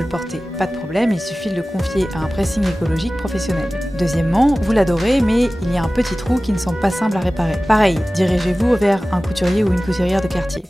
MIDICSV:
0, 0, Header, 1, 7, 480
1, 0, Start_track
1, 0, Key_signature, 2, "minor"
1, 0, Tempo, 425532
1, 103, Time_signature, 4, 2, 24, 8
1, 11921, End_track
2, 0, Start_track
2, 0, Title_t, "Flute"
2, 0, Program_c, 0, 73
2, 103, Note_on_c, 0, 71, 105
2, 325, Note_off_c, 0, 71, 0
2, 340, Note_on_c, 0, 73, 73
2, 563, Note_off_c, 0, 73, 0
2, 581, Note_on_c, 0, 74, 88
2, 1033, Note_off_c, 0, 74, 0
2, 1063, Note_on_c, 0, 76, 90
2, 1285, Note_off_c, 0, 76, 0
2, 1301, Note_on_c, 0, 74, 85
2, 1979, Note_off_c, 0, 74, 0
2, 2025, Note_on_c, 0, 73, 123
2, 2246, Note_off_c, 0, 73, 0
2, 2258, Note_on_c, 0, 71, 87
2, 2482, Note_off_c, 0, 71, 0
2, 2496, Note_on_c, 0, 74, 78
2, 2721, Note_off_c, 0, 74, 0
2, 2744, Note_on_c, 0, 73, 84
2, 3195, Note_off_c, 0, 73, 0
2, 3221, Note_on_c, 0, 71, 85
2, 3444, Note_off_c, 0, 71, 0
2, 3461, Note_on_c, 0, 71, 89
2, 3684, Note_off_c, 0, 71, 0
2, 3703, Note_on_c, 0, 73, 88
2, 3925, Note_off_c, 0, 73, 0
2, 3942, Note_on_c, 0, 73, 109
2, 4165, Note_off_c, 0, 73, 0
2, 4186, Note_on_c, 0, 74, 92
2, 4406, Note_off_c, 0, 74, 0
2, 4424, Note_on_c, 0, 73, 96
2, 5100, Note_off_c, 0, 73, 0
2, 5141, Note_on_c, 0, 73, 81
2, 5537, Note_off_c, 0, 73, 0
2, 5862, Note_on_c, 0, 71, 111
2, 6084, Note_off_c, 0, 71, 0
2, 6105, Note_on_c, 0, 70, 80
2, 6326, Note_off_c, 0, 70, 0
2, 6347, Note_on_c, 0, 73, 97
2, 6567, Note_off_c, 0, 73, 0
2, 6581, Note_on_c, 0, 71, 89
2, 7033, Note_off_c, 0, 71, 0
2, 7062, Note_on_c, 0, 70, 83
2, 7284, Note_off_c, 0, 70, 0
2, 7305, Note_on_c, 0, 70, 76
2, 7526, Note_off_c, 0, 70, 0
2, 7540, Note_on_c, 0, 71, 80
2, 7763, Note_off_c, 0, 71, 0
2, 7783, Note_on_c, 0, 71, 103
2, 8005, Note_off_c, 0, 71, 0
2, 8020, Note_on_c, 0, 73, 74
2, 8243, Note_off_c, 0, 73, 0
2, 8262, Note_on_c, 0, 74, 92
2, 8714, Note_off_c, 0, 74, 0
2, 8747, Note_on_c, 0, 76, 93
2, 8967, Note_off_c, 0, 76, 0
2, 8983, Note_on_c, 0, 74, 84
2, 9660, Note_off_c, 0, 74, 0
2, 9705, Note_on_c, 0, 73, 122
2, 9926, Note_off_c, 0, 73, 0
2, 9940, Note_on_c, 0, 71, 85
2, 10164, Note_off_c, 0, 71, 0
2, 10176, Note_on_c, 0, 74, 77
2, 10401, Note_off_c, 0, 74, 0
2, 10424, Note_on_c, 0, 73, 83
2, 10874, Note_off_c, 0, 73, 0
2, 10901, Note_on_c, 0, 71, 86
2, 11124, Note_off_c, 0, 71, 0
2, 11142, Note_on_c, 0, 71, 93
2, 11364, Note_off_c, 0, 71, 0
2, 11383, Note_on_c, 0, 73, 85
2, 11605, Note_off_c, 0, 73, 0
2, 11624, Note_on_c, 0, 73, 104
2, 11845, Note_off_c, 0, 73, 0
2, 11867, Note_on_c, 0, 74, 94
2, 11921, Note_off_c, 0, 74, 0
2, 11921, End_track
3, 0, Start_track
3, 0, Title_t, "Ambient pad"
3, 0, Program_c, 1, 92
3, 0, Note_on_c, 1, 59, 73
3, 104, Note_on_c, 1, 62, 73
3, 104, Note_on_c, 1, 67, 88
3, 1984, Note_off_c, 1, 59, 0
3, 2004, Note_off_c, 1, 62, 0
3, 2004, Note_off_c, 1, 67, 0
3, 2023, Note_on_c, 1, 59, 80
3, 2023, Note_on_c, 1, 61, 77
3, 2023, Note_on_c, 1, 62, 88
3, 3923, Note_off_c, 1, 62, 0
3, 3924, Note_off_c, 1, 59, 0
3, 3944, Note_on_c, 1, 58, 84
3, 3944, Note_on_c, 1, 66, 91
3, 5825, Note_off_c, 1, 61, 0
3, 5844, Note_off_c, 1, 58, 0
3, 5863, Note_on_c, 1, 52, 82
3, 5863, Note_on_c, 1, 59, 74
3, 5863, Note_on_c, 1, 67, 88
3, 7745, Note_off_c, 1, 66, 0
3, 7764, Note_off_c, 1, 52, 0
3, 7764, Note_off_c, 1, 67, 0
3, 7783, Note_on_c, 1, 55, 83
3, 7784, Note_on_c, 1, 62, 92
3, 9684, Note_off_c, 1, 55, 0
3, 9684, Note_off_c, 1, 62, 0
3, 9702, Note_on_c, 1, 50, 81
3, 9703, Note_on_c, 1, 61, 91
3, 11578, Note_off_c, 1, 59, 0
3, 11603, Note_off_c, 1, 50, 0
3, 11623, Note_on_c, 1, 58, 77
3, 11624, Note_on_c, 1, 54, 82
3, 11921, Note_off_c, 1, 54, 0
3, 11921, Note_off_c, 1, 58, 0
3, 11921, Note_off_c, 1, 61, 0
3, 11921, End_track
4, 0, Start_track
4, 0, Title_t, "808-style bass"
4, 0, Program_c, 2, 38
4, 2023, Note_on_c, 2, 35, 112
4, 2253, Note_off_c, 2, 35, 0
4, 2503, Note_on_c, 2, 38, 104
4, 2733, Note_off_c, 2, 38, 0
4, 2742, Note_on_c, 2, 35, 108
4, 3103, Note_on_c, 2, 47, 95
4, 3120, Note_off_c, 2, 35, 0
4, 3217, Note_off_c, 2, 47, 0
4, 3222, Note_on_c, 2, 35, 107
4, 3913, Note_off_c, 2, 35, 0
4, 3942, Note_on_c, 2, 30, 113
4, 4633, Note_off_c, 2, 30, 0
4, 4662, Note_on_c, 2, 30, 106
4, 5123, Note_off_c, 2, 30, 0
4, 5142, Note_on_c, 2, 30, 111
4, 5623, Note_on_c, 2, 34, 100
4, 5640, Note_off_c, 2, 30, 0
4, 5742, Note_on_c, 2, 30, 100
4, 5759, Note_off_c, 2, 34, 0
4, 5856, Note_off_c, 2, 30, 0
4, 5862, Note_on_c, 2, 28, 107
4, 6222, Note_on_c, 2, 40, 103
4, 6239, Note_off_c, 2, 28, 0
4, 6337, Note_off_c, 2, 40, 0
4, 6343, Note_on_c, 2, 28, 106
4, 6573, Note_off_c, 2, 28, 0
4, 6583, Note_on_c, 2, 28, 106
4, 7043, Note_off_c, 2, 28, 0
4, 7062, Note_on_c, 2, 35, 109
4, 7543, Note_on_c, 2, 40, 99
4, 7560, Note_off_c, 2, 35, 0
4, 7663, Note_on_c, 2, 35, 99
4, 7680, Note_off_c, 2, 40, 0
4, 7777, Note_off_c, 2, 35, 0
4, 8142, Note_on_c, 2, 31, 104
4, 8383, Note_on_c, 2, 34, 100
4, 8400, Note_off_c, 2, 31, 0
4, 8497, Note_off_c, 2, 34, 0
4, 8503, Note_on_c, 2, 31, 102
4, 8964, Note_off_c, 2, 31, 0
4, 8982, Note_on_c, 2, 43, 105
4, 9328, Note_off_c, 2, 43, 0
4, 9344, Note_on_c, 2, 31, 103
4, 9689, Note_off_c, 2, 31, 0
4, 9703, Note_on_c, 2, 35, 108
4, 9933, Note_off_c, 2, 35, 0
4, 10182, Note_on_c, 2, 38, 108
4, 10413, Note_off_c, 2, 38, 0
4, 10423, Note_on_c, 2, 35, 105
4, 10783, Note_on_c, 2, 47, 99
4, 10800, Note_off_c, 2, 35, 0
4, 10897, Note_off_c, 2, 47, 0
4, 10903, Note_on_c, 2, 35, 106
4, 11594, Note_off_c, 2, 35, 0
4, 11624, Note_on_c, 2, 30, 115
4, 11921, Note_off_c, 2, 30, 0
4, 11921, End_track
5, 0, Start_track
5, 0, Title_t, "Impact"
5, 0, Program_c, 3, 103
5, 2023, Note_on_c, 3, 60, 86
5, 3943, Note_off_c, 3, 60, 0
5, 11921, End_track
6, 0, Start_track
6, 0, Title_t, "Swell"
6, 0, Program_c, 4, 103
6, 0, Note_on_c, 4, 60, 88
6, 1062, Note_off_c, 4, 60, 0
6, 11921, End_track
7, 0, Start_track
7, 0, Title_t, "Drums"
7, 2023, Note_on_c, 9, 36, 119
7, 2023, Note_on_c, 9, 42, 87
7, 2135, Note_off_c, 9, 36, 0
7, 2136, Note_off_c, 9, 42, 0
7, 2263, Note_on_c, 9, 42, 79
7, 2375, Note_off_c, 9, 42, 0
7, 2382, Note_on_c, 9, 42, 69
7, 2495, Note_off_c, 9, 42, 0
7, 2742, Note_on_c, 9, 36, 98
7, 2742, Note_on_c, 9, 37, 92
7, 2742, Note_on_c, 9, 42, 86
7, 2855, Note_off_c, 9, 36, 0
7, 2855, Note_off_c, 9, 37, 0
7, 2855, Note_off_c, 9, 42, 0
7, 2983, Note_on_c, 9, 39, 114
7, 3096, Note_off_c, 9, 39, 0
7, 3222, Note_on_c, 9, 36, 107
7, 3335, Note_off_c, 9, 36, 0
7, 3342, Note_on_c, 9, 42, 84
7, 3455, Note_off_c, 9, 42, 0
7, 3703, Note_on_c, 9, 42, 74
7, 3815, Note_off_c, 9, 42, 0
7, 3942, Note_on_c, 9, 42, 89
7, 4055, Note_off_c, 9, 42, 0
7, 4182, Note_on_c, 9, 42, 78
7, 4295, Note_off_c, 9, 42, 0
7, 4302, Note_on_c, 9, 42, 71
7, 4415, Note_off_c, 9, 42, 0
7, 4662, Note_on_c, 9, 36, 94
7, 4662, Note_on_c, 9, 37, 93
7, 4663, Note_on_c, 9, 42, 85
7, 4775, Note_off_c, 9, 36, 0
7, 4775, Note_off_c, 9, 37, 0
7, 4775, Note_off_c, 9, 42, 0
7, 4902, Note_on_c, 9, 42, 61
7, 4982, Note_off_c, 9, 42, 0
7, 4982, Note_on_c, 9, 42, 60
7, 5063, Note_off_c, 9, 42, 0
7, 5063, Note_on_c, 9, 42, 62
7, 5142, Note_off_c, 9, 42, 0
7, 5142, Note_on_c, 9, 36, 100
7, 5142, Note_on_c, 9, 42, 59
7, 5222, Note_off_c, 9, 42, 0
7, 5222, Note_on_c, 9, 42, 60
7, 5255, Note_off_c, 9, 36, 0
7, 5302, Note_off_c, 9, 42, 0
7, 5302, Note_on_c, 9, 42, 61
7, 5415, Note_off_c, 9, 42, 0
7, 5502, Note_on_c, 9, 42, 88
7, 5615, Note_off_c, 9, 42, 0
7, 5622, Note_on_c, 9, 39, 121
7, 5735, Note_off_c, 9, 39, 0
7, 5743, Note_on_c, 9, 39, 75
7, 5855, Note_off_c, 9, 39, 0
7, 5862, Note_on_c, 9, 42, 88
7, 5863, Note_on_c, 9, 36, 118
7, 5975, Note_off_c, 9, 36, 0
7, 5975, Note_off_c, 9, 42, 0
7, 6102, Note_on_c, 9, 42, 78
7, 6215, Note_off_c, 9, 42, 0
7, 6223, Note_on_c, 9, 42, 70
7, 6336, Note_off_c, 9, 42, 0
7, 6582, Note_on_c, 9, 37, 93
7, 6583, Note_on_c, 9, 36, 94
7, 6583, Note_on_c, 9, 42, 85
7, 6695, Note_off_c, 9, 36, 0
7, 6695, Note_off_c, 9, 37, 0
7, 6695, Note_off_c, 9, 42, 0
7, 6823, Note_on_c, 9, 39, 112
7, 6936, Note_off_c, 9, 39, 0
7, 7062, Note_on_c, 9, 36, 103
7, 7175, Note_off_c, 9, 36, 0
7, 7183, Note_on_c, 9, 42, 81
7, 7295, Note_off_c, 9, 42, 0
7, 7543, Note_on_c, 9, 42, 80
7, 7656, Note_off_c, 9, 42, 0
7, 7783, Note_on_c, 9, 42, 89
7, 7896, Note_off_c, 9, 42, 0
7, 8023, Note_on_c, 9, 42, 79
7, 8136, Note_off_c, 9, 42, 0
7, 8142, Note_on_c, 9, 42, 70
7, 8143, Note_on_c, 9, 36, 97
7, 8255, Note_off_c, 9, 36, 0
7, 8255, Note_off_c, 9, 42, 0
7, 8502, Note_on_c, 9, 37, 94
7, 8503, Note_on_c, 9, 36, 94
7, 8503, Note_on_c, 9, 42, 88
7, 8615, Note_off_c, 9, 36, 0
7, 8615, Note_off_c, 9, 37, 0
7, 8615, Note_off_c, 9, 42, 0
7, 8742, Note_on_c, 9, 42, 74
7, 8855, Note_off_c, 9, 42, 0
7, 8982, Note_on_c, 9, 36, 104
7, 8983, Note_on_c, 9, 42, 80
7, 9095, Note_off_c, 9, 36, 0
7, 9096, Note_off_c, 9, 42, 0
7, 9102, Note_on_c, 9, 42, 85
7, 9215, Note_off_c, 9, 42, 0
7, 9343, Note_on_c, 9, 36, 91
7, 9343, Note_on_c, 9, 42, 90
7, 9455, Note_off_c, 9, 42, 0
7, 9456, Note_off_c, 9, 36, 0
7, 9463, Note_on_c, 9, 39, 120
7, 9576, Note_off_c, 9, 39, 0
7, 9702, Note_on_c, 9, 42, 87
7, 9703, Note_on_c, 9, 36, 124
7, 9815, Note_off_c, 9, 42, 0
7, 9816, Note_off_c, 9, 36, 0
7, 9943, Note_on_c, 9, 42, 76
7, 10056, Note_off_c, 9, 42, 0
7, 10064, Note_on_c, 9, 42, 71
7, 10176, Note_off_c, 9, 42, 0
7, 10423, Note_on_c, 9, 36, 98
7, 10423, Note_on_c, 9, 37, 95
7, 10424, Note_on_c, 9, 42, 85
7, 10536, Note_off_c, 9, 36, 0
7, 10536, Note_off_c, 9, 37, 0
7, 10536, Note_off_c, 9, 42, 0
7, 10665, Note_on_c, 9, 39, 110
7, 10777, Note_off_c, 9, 39, 0
7, 10903, Note_on_c, 9, 36, 101
7, 11016, Note_off_c, 9, 36, 0
7, 11024, Note_on_c, 9, 42, 84
7, 11137, Note_off_c, 9, 42, 0
7, 11384, Note_on_c, 9, 42, 75
7, 11497, Note_off_c, 9, 42, 0
7, 11624, Note_on_c, 9, 42, 89
7, 11736, Note_off_c, 9, 42, 0
7, 11864, Note_on_c, 9, 42, 79
7, 11921, Note_off_c, 9, 42, 0
7, 11921, End_track
0, 0, End_of_file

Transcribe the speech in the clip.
le porter. Pas de problème, il suffit de le confier à un pressing écologique professionnel. Deuxièmement, vous l'adorez, mais il y a un petit trou qui ne semble pas simple à réparer. Pareil, dirigez-vous vers un couturier ou une couturière de quartier.